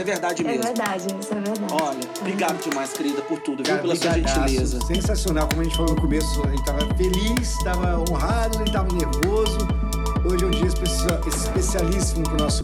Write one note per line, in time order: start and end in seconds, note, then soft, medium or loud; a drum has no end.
0.00 3.18 A4 medium
0.00 3.18 E5 medium
0.00 3.18 B5 medium
0.00 riser medium
0.06 closed hi-hat soft
0.16 0.35 A1 medium
0.16 closed hi-hat medium
0.30 closed hi-hat medium
0.39 kick loud
0.62 0.81 A1 loud
0.62 closed hi-hat medium
0.76 closed hi-hat medium
0.86 finger snap medium
0.86 kick loud
0.99 closed hi-hat soft
1.09 1.28 A1 medium
1.09 closed hi-hat medium
1.22 closed hi-hat medium
1.32 kick loud
1.46 closed hi-hat soft
1.55 1.74 A1 medium
1.55 closed hi-hat medium
1.69 closed hi-hat medium
1.79 finger snap loud
1.79 kick loud
1.92 closed hi-hat soft
2.02 2.21 A1 loud
2.02 closed hi-hat medium
2.16 closed hi-hat medium
2.25 kick loud
2.39 closed hi-hat soft
2.49 2.67 A1 loud
2.49 closed hi-hat medium
2.62 closed hi-hat medium
2.72 finger snap medium
2.72 kick loud
2.85 closed hi-hat soft
2.95 3.14 A1 medium
2.95 kick medium
2.95 closed hi-hat medium
3.09 closed hi-hat medium
3.65 snare loud
4.02 snare medium
4.11 12.61 C4 medium
4.11 12.61 A4 medium
4.11 kick loud
4.25 low conga medium
4.25 high woodblock medium
4.34 4.53 A1 loud
4.34 12.61 E5 medium
4.34 closed hi-hat medium
4.48 closed hi-hat medium
4.58 kick loud
4.71 closed hi-hat soft
4.78 5.00 A1 medium
4.78 8.52 B5 medium
4.78 closed hi-hat loud
4.78 high woodblock medium
4.94 closed hi-hat medium
4.94 low conga loud
4.94 claves medium
5.04 kick loud
5.18 closed hi-hat soft
5.28 5.46 A1 medium
5.28 closed hi-hat medium
5.41 closed hi-hat medium
5.41 high woodblock medium
5.51 finger snap loud
5.51 kick loud
5.64 closed hi-hat soft
5.74 5.93 A1 loud
5.74 closed hi-hat medium
5.74 claves medium
5.88 closed hi-hat medium
5.97 kick loud
5.97 high woodblock medium
6.11 low conga medium
6.21 6.39 A1 loud
6.21 closed hi-hat medium
6.34 closed hi-hat soft
6.44 kick loud
6.57 closed hi-hat soft
6.57 high woodblock medium
6.67 6.86 A1 medium
6.67 closed hi-hat loud
6.80 closed hi-hat soft
6.80 low conga medium
6.80 claves medium
6.90 kick loud
7.04 closed hi-hat soft
7.14 7.32 A1 medium
7.14 closed hi-hat loud
7.14 claves medium
7.14 high woodblock medium
7.27 closed hi-hat medium
7.37 finger snap loud
7.37 kick loud
7.50 closed hi-hat soft
7.60 7.79 A1 medium
7.60 closed hi-hat loud
7.74 closed hi-hat medium
7.74 high woodblock medium
7.83 kick loud
7.97 low conga medium
8.07 8.26 A1 loud
8.07 closed hi-hat loud
8.20 closed hi-hat soft
8.30 kick loud
8.30 high woodblock medium
8.43 closed hi-hat soft
8.50 8.72 A1 medium
8.50 12.24 D6 medium
8.50 closed hi-hat medium
8.67 closed hi-hat soft
8.67 low conga loud
8.67 claves medium
8.76 kick loud
8.90 closed hi-hat soft
8.90 high woodblock medium
9.00 9.19 A1 medium
9.00 closed hi-hat medium
9.13 closed hi-hat medium
9.23 finger snap loud
9.23 kick loud
9.36 closed hi-hat soft
9.46 9.65 A1 loud
9.46 closed hi-hat loud
9.46 claves medium
9.46 high woodblock medium
9.60 closed hi-hat medium
9.69 kick loud
9.83 low conga medium
9.93 10.12 A1 loud
9.93 closed hi-hat loud
10.06 closed hi-hat soft
10.06 high woodblock medium
10.16 kick loud
10.29 closed hi-hat soft
10.39 10.58 A1 medium
10.39 closed hi-hat loud
10.53 closed hi-hat soft
10.53 low conga medium
10.53 claves medium
10.62 kick loud
10.62 high woodblock medium
10.76 closed hi-hat soft
10.86 11.05 A1 medium
10.86 closed hi-hat medium
10.86 claves medium
10.99 closed hi-hat medium
11.09 finger snap loud
11.09 kick loud
11.22 closed hi-hat soft
11.22 high woodblock medium
11.32 11.51 A1 medium
11.32 closed hi-hat medium
11.32 zap medium
11.46 closed hi-hat medium
11.56 kick loud
11.69 low conga medium
11.69 high woodblock medium
11.79 11.98 A1 loud
11.79 closed hi-hat medium
11.92 closed hi-hat medium
12.02 kick loud
12.16 closed hi-hat soft
12.22 12.44 A1 medium
12.22 12.61 B5 medium
12.22 closed hi-hat medium
12.22 high woodblock medium
12.39 closed hi-hat soft
12.39 low conga medium
12.39 claves medium
12.49 kick loud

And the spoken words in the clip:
é verdade É mesmo. verdade, isso é verdade. Olha, É obrigado verdade. demais, querida, por tudo, Cara, viu? Pela sua gentileza. Sensacional. Como a gente falou no começo, a gente tava feliz, tava honrado e tava nervoso. Hoje é um dia especia- especialíssimo pro nosso